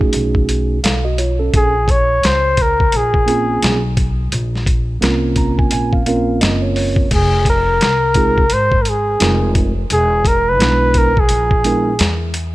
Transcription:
Already playing: A#1 A3 C#4 D#4 F#4 G#4
0.01 kick
0.13 B1, closed hi-hat
0.35 kick
0.49 closed hi-hat
0.84 B1 A4 F5, snare, closed hi-hat
1.04 F#4 D#5
1.18 F4 C#5, closed hi-hat
1.39 C#4 A4
1.54 A#1 G#4, kick, closed hi-hat
1.88 C#5, kick, closed hi-hat
2.23 C#2 C5, snare, closed hi-hat
2.57 kick, closed hi-hat
2.62 A#4
2.80 kick
2.92 A#1, closed hi-hat
2.97 G#4
3.14 kick
3.26 A#3 C4 C#4 F4 G#4, closed hi-hat
3.62 B1, snare, closed hi-hat
3.97 kick, closed hi-hat
4.32 A#1, closed hi-hat
4.56 snare
4.66 kick, closed hi-hat
5.01 C2 A#3 C4 C#4 F4 A#4, snare, closed hi-hat
5.36 A#5, kick, closed hi-hat
5.59 G#5, kick
5.71 A#1 G#5, closed hi-hat
5.93 F5, kick
6.06 A#3 C4 C#4 F4 A#4 F5, closed hi-hat
6.41 F#1 D#5, snare, closed hi-hat
6.62 C#5
6.76 C#5, open hi-hat
6.96 kick
7.11 F1 G#4, kick, closed hi-hat, crash
7.45 kick, closed hi-hat
7.50 A#4
7.81 C2, snare, closed hi-hat
8.14 G#3 C4 D#4 F4 G#4, kick, closed hi-hat
8.38 kick
8.50 G#1 C5, closed hi-hat
8.72 kick
8.82 A#4, closed hi-hat
8.89 G#4
9.20 F1 G#3 C4 D#4 F4 A#4, snare, closed hi-hat
9.55 kick, closed hi-hat
9.90 E1 G#4, closed hi-hat
10.25 A#4, kick, closed hi-hat
10.49 B4
10.59 B1 G#3 B3 D4 E4 B4, snare, closed hi-hat
10.94 A#4, kick, closed hi-hat
11.17 G#4, kick
11.29 A#1, closed hi-hat
11.51 kick
11.64 G#3 B3 D4 E4 A#4, closed hi-hat
11.99 E2, snare, closed hi-hat
12.34 closed hi-hat

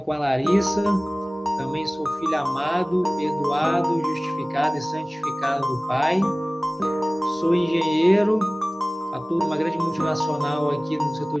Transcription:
0.44 G3 D#4 D#6
0.49 A#4
0.67 A#5
0.86 C6
1.46 A#5
2.05 D#6
2.26 D6
2.45 C6
3.03 G3 D#4 A#4 A#5
3.44 C6
3.62 D#3 C4 D#6
3.67 A#4
3.84 A#5
4.04 C6
4.64 A#5
5.23 D#6
5.43 D6
5.63 C6
6.03 A#5
6.22 D#3 C4 A#4 D6
6.63 C6
6.80 G3 D#4 D#6
6.84 A#4
7.02 A#5
7.22 C6
7.82 A#5
8.41 D#6
8.61 D6
8.81 C6
9.39 G3 D#4 A#4 A#5
9.80 C6
9.98 D#3 C4 D#6
10.02 A#4
10.20 A#5
10.40 C6
11.00 A#5

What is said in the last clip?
com a Larissa, também sou filho amado, perdoado, justificado e santificado do Pai. Sou engenheiro, atuo numa grande multinacional aqui no setor